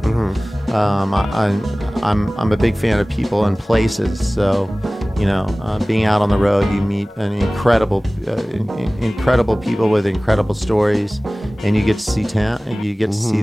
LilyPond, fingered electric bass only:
\new Staff \with { instrumentName = "Fingered electric bass" } { \clef bass \time 4/4 \key aes \mixolydian \tempo 4 = 94 des,8 r16 des,16 r16 des16 r16 des,16 r8 des,8 r16 f,16 r16 f,,16 | ges,,8 r16 des,16 r16 ges,16 r16 bes,,16 r8 bes,,8 r16 aes,,16 r16 fes,,16 | ges,,8 r16 ges,,16 r16 ges,16 r16 bes,,16 r16 ges,,8 r8. ges,,8 | aes,,8 aes,,16 r8 aes,16 r16 aes,,16 r8 c,8 r4 |
aes,,8 r8. c,16 r16 ces,16 r16 c,16 r16 ces,16 r4 | }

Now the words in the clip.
Mm-hmm. Um, I, I'm I'm I'm a big fan of people and places. So, you know, uh, being out on the road, you meet an incredible, uh, in, in- incredible people with incredible stories, and you get to see town. You get to see Mhm.